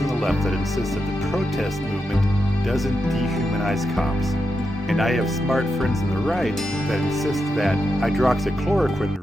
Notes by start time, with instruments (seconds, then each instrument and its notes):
Already playing: steel-string acoustic guitar G2 D3 G4, string section D3 A3 G4
0.00 steel-string acoustic guitar D4
0.29 upright bass G1, steel-string acoustic guitar G2
0.92 steel-string acoustic guitar D4
1.23 steel-string acoustic guitar D3
1.53 steel-string acoustic guitar G4
1.83 steel-string acoustic guitar D4
2.13 upright bass G1, steel-string acoustic guitar G2, string section E3 B3
2.75 steel-string acoustic guitar B3
3.04 steel-string acoustic guitar E3
3.36 steel-string acoustic guitar G4
3.69 steel-string acoustic guitar B3
3.97 upright bass G1, steel-string acoustic guitar G2
4.59 steel-string acoustic guitar B3
4.88 steel-string acoustic guitar E3
5.21 steel-string acoustic guitar G4
5.51 steel-string acoustic guitar B3
5.80 upright bass G1, steel-string acoustic guitar G2, string section D3 A3 G4
6.43 steel-string acoustic guitar B3
6.57 steel-string acoustic guitar D4
6.72 steel-string acoustic guitar D3
7.03 steel-string acoustic guitar G4
7.34 steel-string acoustic guitar D4
7.63 upright bass G1, steel-string acoustic guitar G2
8.27 steel-string acoustic guitar D4
8.58 steel-string acoustic guitar D3
8.89 steel-string acoustic guitar G4